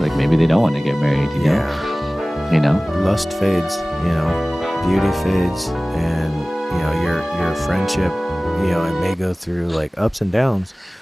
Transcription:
0.06 B1 A3 C#4 F#4 B4 B5
0.14 D4
0.62 muted fingered electric bass stroke
0.80 B4
1.12 D2 B2 D3 A3 D4
1.47 B2 D3 A3 D4 D5
1.81 B2 D3 A3 D4 F#4 A4, muted fingered electric bass stroke
1.91 B4
2.02 C#2
2.17 B2 D3 A3 D4 G#4 E5 G#5
2.36 D2
2.71 D#2
2.86 E2 G#3 E4 F#4 C#5 D5 F#5
2.96 D5
3.25 D5
3.41 muted fingered electric bass stroke
3.91 D2 B2 D3 G#3 D4
4.09 F#4
4.25 C#2 C#3 E3 B3 E4 G#4 B4 B5
4.45 G#3 E4
4.60 C#3 E3 B3 E4 G#4 B4, muted fingered electric bass stroke
4.80 G#1
4.95 C2 D#3 G3 A#3 C4 D#4 G4 A#4 B4 A#5
5.06 C5
5.16 D#2
5.32 A#1
5.65 B1 A3 D4 F#4 G#4 A4 G#5
5.75 B4
6.20 muted fingered electric bass stroke
6.37 B4
6.71 D2 D3 F#3 B3 F#4
7.05 D3 F#3 B3 F#4 D5
7.40 D3 F#3 A3 B3 D4 F#4 D5, muted fingered electric bass stroke
7.59 C#2
7.75 D3 F#3 B3 F#4 B4
7.94 D2
8.29 D#2
8.43 E2 F#3 D4 E4 F#4 G#4 F#5
8.99 muted fingered electric bass stroke

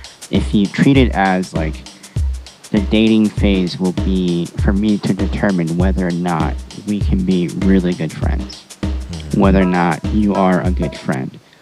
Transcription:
0.04 open hi-hat
0.22 cabasa
0.35 kick, snare, cabasa
0.52 cabasa
0.65 open hi-hat
0.82 cabasa
0.95 kick, cabasa
1.13 cabasa
1.25 open hi-hat
1.43 cabasa
1.56 kick, snare, cabasa
1.73 cabasa
1.86 open hi-hat
2.04 cabasa
2.16 kick, cabasa
2.34 cabasa
2.46 open hi-hat
2.64 cabasa
2.77 kick, snare, cabasa, claves
2.94 cabasa
3.07 open hi-hat
3.24 cabasa
3.37 kick, cabasa
3.54 snare, cabasa
3.67 open hi-hat
3.85 cabasa
3.97 kick, snare, cabasa
4.15 cabasa
4.28 open hi-hat
4.46 cabasa
4.59 kick, cabasa
4.76 cabasa
4.89 open hi-hat
5.07 cabasa
5.19 kick, snare, cabasa
5.37 cabasa
5.49 open hi-hat
5.67 cabasa
5.80 kick, cabasa
5.98 cabasa
6.10 open hi-hat
6.28 cabasa
6.40 kick, snare, cabasa
6.58 cabasa
6.71 open hi-hat
6.88 cabasa
7.01 kick, cabasa
7.19 cabasa
7.31 open hi-hat
7.49 cabasa
7.62 kick, snare, cabasa, claves
7.79 cabasa
7.92 open hi-hat
8.10 cabasa
8.22 kick, cabasa
8.39 snare, cabasa
8.53 open hi-hat
8.70 cabasa
8.83 kick, snare, cabasa
9.00 cabasa
9.13 open hi-hat
9.31 cabasa
9.44 kick, cabasa
9.61 tabla na, cabasa
9.74 open hi-hat
9.92 cabasa
10.04 kick, snare, cabasa
10.22 cabasa
10.35 open hi-hat, tabla na
10.52 cabasa
10.65 kick, cabasa
10.82 tabla na, tabla tin, cabasa
10.94 open hi-hat, tabla tin

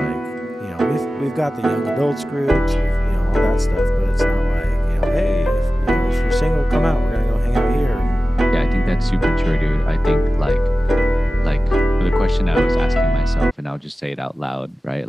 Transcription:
Already playing: E3 B3 E4 F#4 B4
0.79 B3 E4 F#4 A4
1.64 B3 E4 F#4 A4 F#5
1.86 E5
2.48 E1 E3 D4 E4 G4 B4
3.35 D4 E4 G4 A4 B4
3.77 E1 B4
4.19 D4 E4 G4 B4
4.63 E1
5.03 D4 E4 G4 D5
5.46 C5
5.87 E1 E3 B3 E4 F#4 B4
6.31 B4
6.71 B3 E4 F#4 D5
7.15 E1
7.55 B3 E4 F#4 A4
7.98 E1
8.38 B3 E4 F#4 B4
8.82 D1
9.21 E1 E3 D4 E4 G4 B4
10.04 D4 E4 G4 A4
10.47 E1 B4
10.89 D4 E4 G4 A#4 B4
10.97 B4
11.33 E1
11.71 D4 E4 G4 B4
12.12 A4
12.55 E1 E3 B3 E4 F#4 B4
12.96 E5
13.41 B3 E4 F#4 B4

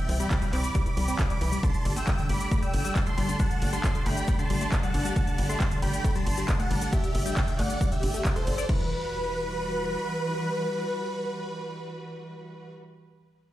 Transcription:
Already playing: E3 C4 G4 D5 E5 G5
0.09 C2 C4, open hi-hat, ride
0.20 G3 G5 B5, closed hi-hat, cabasa
0.31 E3, kick, clap, closed hi-hat, ride, cabasa
0.42 G3, closed hi-hat, cabasa
0.53 C2 C4 B5 D6, clap, open hi-hat, ride
0.64 closed hi-hat, cabasa
0.75 G3, kick, closed hi-hat, ride, cabasa
0.86 E3 B5 D6, closed hi-hat, cabasa
0.97 C2 G3, open hi-hat, ride
1.08 C4, closed hi-hat, cabasa
1.19 kick, clap, closed hi-hat, ride, cabasa
1.30 G3 B5 D6, closed hi-hat, cabasa
1.41 C2 E3, open hi-hat, ride
1.52 G3, closed hi-hat, cabasa
1.63 D3 A3 G4 D5 A5 C6, kick, closed hi-hat, ride, cabasa
1.74 closed hi-hat, cabasa
1.85 G1 G3, open hi-hat, ride
1.96 A3 G5 E6, closed hi-hat, cabasa
2.07 G3, kick, clap, closed hi-hat, ride, cabasa
2.18 D3, closed hi-hat, cabasa
2.29 G1 G3 B5 D6, open hi-hat, ride
2.40 closed hi-hat, cabasa
2.51 A3, kick, closed hi-hat, ride, cabasa
2.62 G3 G5 E6, closed hi-hat, cabasa
2.74 G1 D3, open hi-hat, ride
2.85 G3, closed hi-hat, cabasa
2.96 kick, clap, closed hi-hat, ride, cabasa
3.06 A3 A5 C6, closed hi-hat, cabasa
3.18 G1 G3, open hi-hat, ride
3.29 D3, closed hi-hat, cabasa
3.39 G3 F#5 A5, kick, closed hi-hat, ride, cabasa
3.50 closed hi-hat, cabasa
3.62 G1 A3, open hi-hat, ride
3.73 G3 A5 C6, closed hi-hat, cabasa
3.84 D3, kick, clap, closed hi-hat, ride, cabasa
3.95 A3, closed hi-hat, cabasa
4.06 G1 A3 G5 B5, clap, open hi-hat, ride
4.17 closed hi-hat, cabasa
4.28 G3, kick, closed hi-hat, ride, cabasa
4.39 D3 A5 C6, closed hi-hat, cabasa
4.50 G1 G3, open hi-hat, ride
4.61 A3, closed hi-hat, cabasa
4.72 kick, clap, closed hi-hat, ride, cabasa
4.83 G3 F#5 A5, closed hi-hat, cabasa
4.94 G1 D3, open hi-hat, ride
5.05 G3, closed hi-hat, cabasa
5.16 D3 F#5 A5, kick, closed hi-hat, ride, cabasa
5.27 closed hi-hat, cabasa
5.38 G1 G3, open hi-hat, ride
5.49 A3 A5 C6, closed hi-hat, cabasa
5.60 G3, kick, clap, closed hi-hat, ride, cabasa
5.71 D3, closed hi-hat, cabasa
5.82 G1 G3 G5 B5, open hi-hat, ride
5.93 closed hi-hat, cabasa
6.04 A3, kick, closed hi-hat, ride, cabasa
6.15 G3 A5 C6, closed hi-hat, cabasa
6.27 G1 D3, open hi-hat, ride
6.37 G3, closed hi-hat, cabasa
6.48 kick, clap, closed hi-hat, ride, cabasa
6.60 A3 F#5 A5, closed hi-hat, cabasa
6.71 G1 G3, open hi-hat, ride
6.81 D3, closed hi-hat, cabasa
6.93 G3 G4 E5, kick, closed hi-hat, ride, cabasa
7.04 closed hi-hat, cabasa
7.15 G1 A3, open hi-hat, ride
7.26 G3 E5 G5, closed hi-hat, cabasa
7.37 D3, kick, clap, closed hi-hat, ride, cabasa
7.48 A3, closed hi-hat, cabasa
7.59 G1 A3 D5 F#5, clap, open hi-hat, ride
7.70 closed hi-hat, cabasa
7.81 G3, kick, closed hi-hat, ride, cabasa
7.92 D3 G4 E5, closed hi-hat, cabasa
8.03 G1 D3, open hi-hat, ride
8.14 A3, closed hi-hat, cabasa
8.25 kick, clap, closed hi-hat, ride, cabasa
8.36 A3 A4 C5, closed hi-hat, cabasa
8.47 G1 D3, open hi-hat, ride
8.58 D5, closed hi-hat, cabasa
8.69 E1 E3 G3 F#4 B4, kick, crash

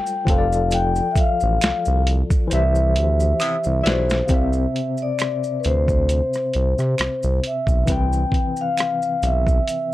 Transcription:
Already playing: G3 F4 A4 C5 G5
0.06 maracas
0.25 F1 F3 F4, kick, closed hi-hat
0.30 A4 C5 F5
0.38 D5
0.52 maracas
0.71 G5, closed hi-hat, maracas
0.96 maracas
1.11 E5
1.16 F5, kick, closed hi-hat, maracas
1.40 A1, maracas
1.61 C2, finger snap, snare, closed hi-hat, maracas
1.85 C2, maracas
2.07 closed hi-hat
2.30 kick, maracas
2.47 E3 C5, closed hi-hat, maracas
2.52 C2 G4 E5
2.75 maracas
2.96 D2, closed hi-hat
3.20 maracas
3.40 C3 E3 B3 E4, finger snap, closed hi-hat, maracas
3.64 C2, maracas
3.81 B2 E3 E4 D5
3.86 B1 C5, snare, closed hi-hat
4.10 snare, maracas
4.25 C3 F5, kick, maracas
4.30 C2 C4 C5 E5, closed hi-hat
4.34 E5
4.53 maracas
4.76 closed hi-hat
4.98 maracas
5.02 D5
5.19 finger snap, cross-stick, closed hi-hat, maracas
5.44 maracas
5.60 B4, maracas
5.65 D2 C5, closed hi-hat
5.88 kick, maracas
6.09 closed hi-hat, maracas
6.33 cross-stick, maracas
6.53 C2, closed hi-hat
6.78 C3, cross-stick, maracas
6.98 C2, finger snap, cross-stick, closed hi-hat, maracas
7.23 C2, maracas
7.44 E5, closed hi-hat
7.67 B1, kick, maracas
7.85 C2 E3 C4, kick, closed hi-hat, maracas
7.90 B4 G5
8.13 maracas
8.32 kick, closed hi-hat
8.57 maracas
8.61 F5
8.78 finger snap, cross-stick, closed hi-hat, maracas
9.02 maracas
9.23 B1 E5, closed hi-hat, maracas
9.47 kick, maracas
9.68 closed hi-hat, maracas

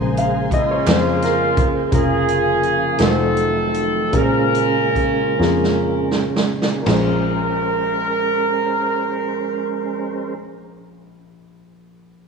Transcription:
Already playing: A#1 C#3 G#3 A#3 G#4 C5 G#5 A#5 C6
0.17 F5, closed hi-hat
0.51 G#3 C#4 F4 D#5, kick, closed hi-hat
0.71 C#5
0.86 F2 C5, snare, clap, closed hi-hat
1.22 A#4, snare, closed hi-hat
1.57 kick, closed hi-hat
1.91 F1 C#3 F3 A#3 C#4 F4 G#4 A#4, kick, closed hi-hat
2.28 closed hi-hat
2.63 closed hi-hat
2.98 F1 D#3 F3 F#3 A3 D#4 F4 F#4 A#4, snare, closed hi-hat
3.03 C4 D#4 A4
3.07 C5
3.37 closed hi-hat
3.74 closed hi-hat
4.12 A#1 A#2 C#3 G#3 A#3 C#4 F4 G#4 A#4, kick, closed hi-hat
4.21 C5
4.55 closed hi-hat
4.95 kick, closed hi-hat
5.39 F2 A#3 C#4 F4 G#4 C#5, snare
5.64 snare
6.11 snare
6.36 snare
6.62 snare
6.82 A#1 G#3 A#3 C#4 A#4 C5
6.86 A#1 F4 G#4 A#4, snare, floor tom, crash
6.90 C5

